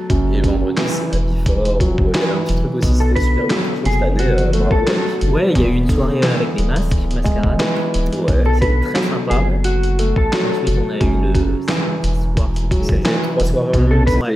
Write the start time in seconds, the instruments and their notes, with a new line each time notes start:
Already playing: grand piano F#3 A3
0.09 sub bass F#1, grand piano F#2, kick, closed hi-hat
0.44 grand piano C#3, kick, closed hi-hat
0.77 grand piano E3, snare, clap, closed hi-hat
1.12 sub bass E1, closed hi-hat
1.46 kick, closed hi-hat
1.65 closed hi-hat
1.80 grand piano F#3, kick, closed hi-hat
1.98 sub bass F#1, kick
2.14 grand piano E3, snare, clap, closed hi-hat
2.49 sub bass E1, closed hi-hat
2.83 sub bass B1, grand piano B2, kick, closed hi-hat
3.00 clean electric guitar A4
3.15 grand piano D3, clean electric guitar B4, kick, closed hi-hat
3.50 grand piano F#3, snare, clap, closed hi-hat
3.85 sub bass F#1, clean electric guitar G#4, closed hi-hat
4.19 clean electric guitar F#4, closed hi-hat
4.38 closed hi-hat
4.53 grand piano A3, closed hi-hat
4.71 sub bass A1, clean electric guitar A4, kick
4.87 grand piano F#3, snare, clap, closed hi-hat
5.21 sub bass F#1, closed hi-hat
5.55 sub bass E1, grand piano E2, kick, closed hi-hat
5.89 grand piano D3, kick, closed hi-hat
6.23 grand piano E3, snare, clap, closed hi-hat
6.58 sub bass D1, closed hi-hat
6.76 closed hi-hat
6.91 kick, closed hi-hat
7.11 closed hi-hat
7.24 grand piano G#3, kick, closed hi-hat
7.43 sub bass E1, kick
7.59 grand piano E3, snare, clap, closed hi-hat
7.94 sub bass D1, closed hi-hat
8.12 closed hi-hat
8.28 sub bass B1, grand piano B2, kick, closed hi-hat
8.46 clean electric guitar A4
8.61 grand piano D3, clean electric guitar B4, kick, closed hi-hat
8.96 grand piano F#3, snare, clap, closed hi-hat
9.30 sub bass F#1, clean electric guitar G#4, closed hi-hat
9.64 clean electric guitar F#4, closed hi-hat
9.83 closed hi-hat
9.99 grand piano A3, closed hi-hat
10.16 sub bass A1, clean electric guitar A4, kick
10.33 grand piano F#3, snare, clap, closed hi-hat
10.67 sub bass F#1, closed hi-hat
11.00 sub bass F#1, grand piano F#2, kick, closed hi-hat
11.35 grand piano C#3, kick, closed hi-hat
11.68 grand piano E3, snare, clap, closed hi-hat
12.03 sub bass E1, closed hi-hat
12.37 kick, closed hi-hat
12.56 closed hi-hat
12.71 grand piano F#3, kick, closed hi-hat
12.89 sub bass F#1, kick
13.05 grand piano E3, snare, clap, closed hi-hat
13.39 sub bass E1, closed hi-hat
13.73 sub bass B1, grand piano B2, kick, closed hi-hat
13.91 clean electric guitar A4
14.07 grand piano D3, clean electric guitar B4, kick, closed hi-hat